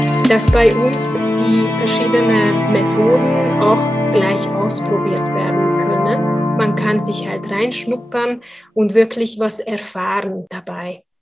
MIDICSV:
0, 0, Header, 1, 3, 480
1, 0, Start_track
1, 0, Key_signature, -1, "minor"
1, 0, Tempo, 500000
1, 9206, End_track
2, 0, Start_track
2, 0, Title_t, "String section"
2, 0, Program_c, 0, 48
2, 0, Note_on_c, 0, 50, 83
2, 0, Note_on_c, 0, 53, 74
2, 0, Note_on_c, 0, 57, 77
2, 0, Note_on_c, 0, 65, 89
2, 1077, Note_off_c, 0, 50, 0
2, 1077, Note_off_c, 0, 53, 0
2, 1077, Note_off_c, 0, 65, 0
2, 1112, Note_on_c, 0, 48, 80
2, 1112, Note_on_c, 0, 64, 91
2, 1113, Note_on_c, 0, 52, 75
2, 2840, Note_off_c, 0, 64, 0
2, 2857, Note_on_c, 0, 62, 88
2, 4564, Note_off_c, 0, 57, 0
2, 4568, Note_off_c, 0, 48, 0
2, 4568, Note_off_c, 0, 52, 0
2, 4585, Note_off_c, 0, 62, 0
2, 4602, Note_on_c, 0, 50, 79
2, 4603, Note_on_c, 0, 53, 73
2, 4603, Note_on_c, 0, 57, 74
2, 4603, Note_on_c, 0, 65, 89
2, 7616, Note_off_c, 0, 50, 0
2, 7616, Note_off_c, 0, 57, 0
2, 7617, Note_off_c, 0, 53, 0
2, 7617, Note_off_c, 0, 65, 0
2, 9206, End_track
3, 0, Start_track
3, 0, Title_t, "Drums"
3, 21, Note_on_c, 9, 42, 79
3, 75, Note_off_c, 9, 42, 0
3, 75, Note_on_c, 9, 42, 69
3, 130, Note_off_c, 9, 42, 0
3, 130, Note_on_c, 9, 42, 56
3, 185, Note_off_c, 9, 42, 0
3, 185, Note_on_c, 9, 42, 45
3, 239, Note_on_c, 9, 38, 108
3, 241, Note_off_c, 9, 42, 0
3, 241, Note_on_c, 9, 42, 83
3, 243, Note_on_c, 9, 39, 82
3, 335, Note_off_c, 9, 38, 0
3, 337, Note_off_c, 9, 42, 0
3, 339, Note_off_c, 9, 39, 0
3, 458, Note_on_c, 9, 36, 97
3, 461, Note_on_c, 9, 42, 88
3, 554, Note_off_c, 9, 36, 0
3, 557, Note_off_c, 9, 42, 0
3, 677, Note_on_c, 9, 42, 72
3, 773, Note_off_c, 9, 42, 0
3, 894, Note_on_c, 9, 42, 76
3, 990, Note_off_c, 9, 42, 0
3, 1003, Note_on_c, 9, 42, 42
3, 1099, Note_off_c, 9, 42, 0
3, 9206, End_track
0, 0, End_of_file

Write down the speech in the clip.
dass bei uns die verschiedenen Methoden auch gleich ausprobiert werden können. Man kann sich halt reinschnuppern und wirklich was erfahren dabei.